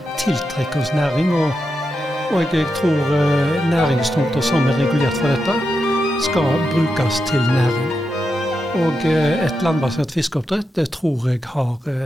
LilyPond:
<<
  \new Staff \with { instrumentName = "Violin" } { \time 6/8 \key c \minor \tempo 4. = 97 g''8 f''8 g''8 g''4 c'''8 | b''8 a''4 g''4 f''8 | d''8 c''8 d''8 d''4 g''8 | fis''8 e''8 c''8 d''4 c''8 |
\key ees \major bes''8 aes''8 bes''8 bes''8 d'''8 ees'''8 | c'''8 bes''8 c'''8 c'''4 f'''8 | aes''8 c'''8 bes''8 ees''8 g''8 f''8 | g''2~ g''8 r8 | }
  \new Staff \with { instrumentName = "Violin" } { \time 6/8 \key c \minor c''16 ees''16 c''16 ees''16 c''16 ees''16 c''16 ees''16 c''16 ees''16 c''16 ees''16 | d''16 f''16 d''16 f''16 d''16 f''16 ees''16 c''16 ees''16 c''16 ees''16 c''16 | g'16 bes'16 g'16 bes'16 g'16 bes'16 g'16 bes'16 g'16 bes'16 g'16 bes'16 | a'16 c''16 a'16 c''16 a'16 c''16 bes'16 g'16 bes'16 g'16 bes'16 g'16 |
\key ees \major f'4. g'4. | ees'4. aes'4. | bes'4. bes'4. | ees''4. d''4 r8 | }
  \new Staff \with { instrumentName = "Viola" } { \time 6/8 \key c \minor c''4. ees''4. | d''4. c''4. | bes'4. bes'4. | b'4. bes'4.~ |
\key ees \major bes'4. g'4. | ees'2. | f'4. c''4. | bes'2~ bes'16 r8. | }
  \new Staff \with { instrumentName = "Cello" } { \clef bass \time 6/8 \key c \minor c2. | d4. ees4. | g,2. | a,4. bes,4. |
\key ees \major d,4. ees,4. | g,4. aes,4. | aes,4. g,4. | bes,2~ bes,8 r8 | }
>>